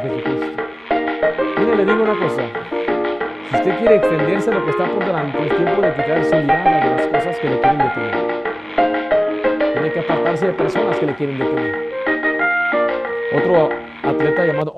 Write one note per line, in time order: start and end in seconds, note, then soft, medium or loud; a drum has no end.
0.00 0.25 A#1 medium
0.00 0.38 D#5 medium
0.08 0.14 D#4 medium
0.08 0.14 G4 medium
0.08 0.14 A#4 medium
0.25 0.40 F2 medium
0.25 0.42 D#4 medium
0.25 0.42 G4 medium
0.25 0.42 A#4 medium
0.25 bombo low medium
0.25 bombo rim medium
0.25 high conga medium
0.25 short guiro medium
0.41 0.56 D#2 medium
0.41 bombo rim medium
0.41 short guiro medium
0.58 1.11 D#2 medium
0.58 bombo low medium
0.58 bombo rim medium
0.58 cowbell medium
0.58 high conga soft
0.58 long guiro medium
0.91 1.08 D#4 medium
0.91 1.08 G4 medium
0.91 1.21 A#4 medium
0.91 1.08 A#4 medium
0.91 1.21 F5 medium
0.91 bombo rim medium
0.91 high conga medium
0.91 short guiro medium
1.07 bombo rim medium
1.07 short guiro medium
1.23 1.50 A#1 medium
1.23 1.31 A#4 medium
1.23 1.28 D#5 loud
1.23 bombo low medium
1.23 bombo rim medium
1.23 cowbell medium
1.23 high conga soft
1.23 low conga medium
1.23 long guiro medium
1.38 1.46 D#4 medium
1.38 1.85 G4 medium
1.38 1.46 G4 medium
1.38 1.90 C5 medium
1.38 1.46 C5 medium
1.56 1.83 C2 medium
1.56 1.79 D#4 medium
1.56 1.80 G4 medium
1.56 1.80 A#4 medium
1.56 bombo rim medium
1.56 high conga medium
1.56 low timbale medium
1.56 short guiro medium
1.73 bombo rim medium
1.73 short guiro medium
1.88 2.42 A#1 loud
1.88 1.96 F4 medium
1.88 1.93 A#4 medium
1.88 bombo low medium
1.88 bombo rim medium
1.88 cowbell loud
1.88 high conga soft
1.88 long guiro medium
2.05 2.36 F4 medium
2.05 2.36 G#4 medium
2.22 2.39 D4 medium
2.22 2.39 F4 medium
2.22 2.40 A#4 medium
2.22 bombo rim medium
2.22 high conga medium
2.22 short guiro medium
2.38 bombo rim medium
2.38 short guiro medium
2.55 2.81 F2 medium
2.55 bombo low medium
2.55 bombo rim medium
2.55 cowbell medium
2.55 high conga soft
2.55 low conga medium
2.55 long guiro medium
2.71 2.77 D4 medium
2.71 2.77 F4 medium
2.71 2.77 A#4 medium
2.87 3.14 F2 medium
2.87 3.11 D4 medium
2.87 3.11 F4 medium
2.87 3.11 G#4 loud
2.87 bombo rim medium
2.87 high conga medium
2.87 low conga medium
2.87 short guiro medium
3.04 bombo rim medium
3.04 short guiro medium
3.20 3.73 G#1 loud
3.20 bombo low medium
3.20 bombo rim medium
3.20 cowbell loud
3.20 high conga soft
3.20 long guiro medium
3.53 3.71 D#4 medium
3.53 3.71 G#4 medium
3.53 3.71 C5 medium
3.53 3.85 C5 medium
3.53 3.86 F5 loud
3.53 bombo rim medium
3.53 high conga medium
3.53 short guiro medium
3.70 bombo rim medium
3.70 short guiro medium
3.86 4.13 D#2 medium
3.86 4.02 G#4 medium
3.86 4.02 D#5 loud
3.86 bombo low medium
3.86 bombo rim medium
3.86 cowbell medium
3.86 high conga soft
3.86 low conga medium
3.86 long guiro medium
4.02 4.08 D#4 medium
4.02 4.09 G#4 medium
4.02 4.49 G#4 medium
4.02 4.48 C5 medium
4.02 4.09 D#5 medium
4.18 4.45 F2 medium
4.18 4.42 D#4 medium
4.18 4.42 G#4 medium
4.18 4.42 C5 medium
4.18 bombo rim medium
4.18 high conga medium
4.18 low timbale medium
4.18 short guiro medium
4.35 bombo rim medium
4.35 short guiro medium
4.52 5.04 A#1 medium
4.52 4.67 F4 medium
4.52 4.67 A#4 medium
4.52 bombo low medium
4.52 bombo rim medium
4.52 cowbell loud
4.52 high conga soft
4.52 low conga medium
4.52 long guiro medium
4.68 4.99 F4 medium
4.68 4.99 G#4 medium
4.84 5.02 D4 medium
4.84 5.02 F4 medium
4.84 5.02 A#4 medium
4.84 bombo rim medium
4.84 high conga medium
4.84 short guiro medium
5.01 bombo rim medium
5.01 high timbale medium
5.01 short guiro medium
5.17 5.44 F2 medium
5.17 bombo low medium
5.17 bombo rim medium
5.17 cowbell medium
5.17 high conga soft
5.17 low conga medium
5.17 high timbale medium
5.17 long guiro medium
5.34 5.40 D4 medium
5.34 5.40 F4 medium
5.34 5.40 A#4 medium
5.34 low timbale medium
5.50 5.77 F2 medium
5.50 5.73 D4 medium
5.50 5.73 F4 medium
5.50 5.73 G4 loud
5.50 bombo rim medium
5.50 high conga medium
5.50 low timbale medium
5.50 short guiro medium
5.67 5.82 C5 medium
5.67 5.82 F5 medium
5.67 bombo rim medium
5.67 low timbale medium
5.67 short guiro medium
5.83 6.36 D#2 loud
5.83 5.91 A#4 medium
5.83 5.88 D#5 medium
5.83 bombo low medium
5.83 bombo rim medium
5.83 cowbell loud
5.83 high conga soft
5.83 long guiro medium
5.99 6.30 A#4 medium
5.99 6.32 F5 medium
6.15 6.33 D#4 medium
6.15 6.33 G4 medium
6.15 6.33 A#4 medium
6.15 bombo rim medium
6.15 high conga medium
6.15 short guiro medium
6.32 6.40 A#4 medium
6.32 6.37 D#5 medium
6.32 bombo rim medium
6.32 short guiro medium
6.49 6.75 A#1 medium
6.49 6.56 D#5 medium
6.49 6.54 G5 medium
6.49 bombo low medium
6.49 bombo rim medium
6.49 cowbell medium
6.49 high conga soft
6.49 low conga medium
6.49 long guiro medium
6.65 6.71 D#4 medium
6.65 6.71 G4 medium
6.65 6.71 C5 medium
6.65 6.96 D#5 medium
6.65 6.96 G5 medium
6.81 7.08 A#1 medium
6.81 7.04 D#4 medium
6.81 7.05 G4 medium
6.81 7.05 A#4 medium
6.81 bombo rim medium
6.81 high conga medium
6.81 low timbale medium
6.81 short guiro medium
6.98 7.06 A#4 medium
6.98 7.04 D#5 medium
6.98 bombo rim medium
6.98 short guiro medium
7.14 7.67 A#1 loud
7.14 7.60 A#4 medium
7.14 7.60 F5 medium
7.14 bombo low medium
7.14 bombo rim medium
7.14 cowbell loud
7.14 high conga soft
7.14 long guiro medium
7.47 7.64 D4 medium
7.47 7.64 F4 medium
7.47 7.65 A#4 medium
7.47 bombo rim medium
7.47 high conga medium
7.47 short guiro medium
7.63 7.72 D5 medium
7.63 7.69 G5 loud
7.63 bombo rim medium
7.63 short guiro medium
7.79 8.06 F2 medium
7.79 8.26 F5 medium
7.79 8.26 G#5 loud
7.79 bombo low medium
7.79 bombo rim medium
7.79 cowbell medium
7.79 high conga soft
7.79 low conga medium
7.79 long guiro medium
7.96 8.02 D4 medium
7.96 8.02 F4 medium
7.96 8.02 A#4 medium
8.13 8.39 F2 medium
8.13 8.36 D4 medium
8.13 8.36 F4 medium
8.13 8.36 A#4 medium
8.13 bombo rim medium
8.13 high conga medium
8.13 low conga medium
8.13 low timbale medium
8.13 short guiro medium
8.29 bombo rim medium
8.29 short guiro medium
8.45 8.98 G#1 loud
8.45 bombo low medium
8.45 bombo rim medium
8.45 cowbell loud
8.45 high conga soft
8.45 long guiro medium
8.78 8.95 D#4 medium
8.78 8.95 G#4 medium
8.78 8.96 C5 medium
8.78 9.09 C5 medium
8.78 9.11 F5 medium
8.78 bombo rim medium
8.78 high conga medium
8.78 short guiro medium
8.94 bombo rim medium
8.94 short guiro medium
9.11 9.37 D#2 medium
9.11 9.42 G#4 medium
9.11 9.42 D#5 medium
9.11 bombo low medium
9.11 bombo rim medium
9.11 cowbell medium
9.11 high conga soft
9.11 low conga medium
9.11 long guiro medium
9.28 9.33 D#4 medium
9.28 9.33 G#4 medium
9.28 9.34 D#5 medium
9.43 9.70 D#2 medium
9.43 9.67 D#4 medium
9.43 9.67 G#4 medium
9.43 9.52 G#4 medium
9.43 9.49 C5 medium
9.43 9.67 C5 medium
9.43 bombo rim medium
9.43 high conga medium
9.43 short guiro medium
9.60 10.72 A#4 medium
9.60 10.71 D5 loud
9.60 bombo rim medium
9.60 short guiro medium
9.76 10.29 A#1 loud
9.76 bombo low medium
9.76 bombo rim medium
9.76 cowbell loud
9.76 high conga soft
9.76 long guiro medium
10.09 10.26 D4 medium
10.09 10.27 F4 medium
10.09 10.27 A#4 medium
10.09 bombo rim medium
10.09 high conga medium
10.09 high timbale loud
10.09 short guiro medium
10.26 bombo rim medium
10.26 short guiro medium
10.42 10.69 F2 medium
10.42 bombo low medium
10.42 bombo rim medium
10.42 cowbell medium
10.42 high conga soft
10.42 low conga medium
10.42 low timbale medium
10.42 long guiro medium
10.58 10.64 D4 medium
10.58 10.64 F4 medium
10.58 10.65 G4 medium
10.58 low timbale loud
10.75 11.02 F2 medium
10.75 10.98 D4 medium
10.75 10.98 F4 medium
10.75 10.98 A#4 medium
10.75 bombo low medium
10.75 bombo rim medium
10.75 high conga medium
10.75 short guiro medium
10.91 bombo rim medium
10.91 low timbale medium
10.91 short guiro medium
11.08 11.61 D#2 medium
11.08 bombo low medium
11.08 bombo rim medium
11.08 high conga soft
11.08 long guiro medium
11.40 11.64 D#4 medium
11.40 11.64 G4 medium
11.40 11.64 A#4 medium
11.40 bombo rim medium
11.40 high conga medium
11.40 short guiro medium
11.57 11.88 A#4 medium
11.57 bombo rim medium
11.57 short guiro medium
11.73 12.00 A#1 medium
11.73 bombo low medium
11.73 bombo rim medium
11.73 high conga soft
11.73 long guiro medium
11.91 12.06 C5 medium
12.06 12.33 D#2 medium
12.06 12.12 D#4 medium
12.06 12.12 G4 medium
12.06 12.13 C5 medium
12.06 12.15 D#5 medium
12.06 bombo rim medium
12.06 high conga medium
12.06 short guiro medium
12.23 12.39 D#4 medium
12.23 12.39 G4 medium
12.23 12.40 A#4 medium
12.23 12.31 D#5 medium
12.23 bombo rim medium
12.23 short guiro medium
12.39 12.92 A#1 loud
12.39 12.70 F5 loud
12.39 bombo low medium
12.39 bombo rim medium
12.39 long guiro medium
12.72 12.95 D4 medium
12.72 12.95 F4 medium
12.72 12.96 A#4 medium
12.72 12.88 D5 medium
12.72 bombo rim medium
12.72 high conga medium
12.72 short guiro medium
12.88 13.08 C5 medium
12.88 bombo rim medium
12.88 short guiro medium
13.05 13.31 F2 medium
13.05 13.55 A#4 medium
13.05 bombo low medium
13.05 bombo rim medium
13.05 high conga soft
13.05 long guiro medium
13.38 13.64 A#1 medium
13.38 13.44 D4 medium
13.38 13.44 F4 medium
13.38 13.44 A#4 medium
13.38 bombo rim medium
13.38 high conga medium
13.38 short guiro medium
13.54 13.71 D4 medium
13.54 13.71 F4 medium
13.54 13.71 A#4 medium
13.54 bombo rim medium
13.54 short guiro medium
13.71 14.23 D#2 medium
13.71 bombo low medium
13.71 bombo rim medium
13.71 high conga soft
13.71 long guiro medium
14.03 14.27 D#4 medium
14.03 14.27 G4 medium
14.03 14.27 A#4 medium
14.03 bombo rim medium
14.03 high conga medium
14.03 short guiro medium
14.20 14.51 A#4 medium
14.20 bombo rim medium
14.20 short guiro medium
14.36 14.62 A#1 medium
14.36 bombo low medium
14.36 bombo rim medium
14.36 high conga soft
14.36 long guiro medium
14.53 14.60 C5 medium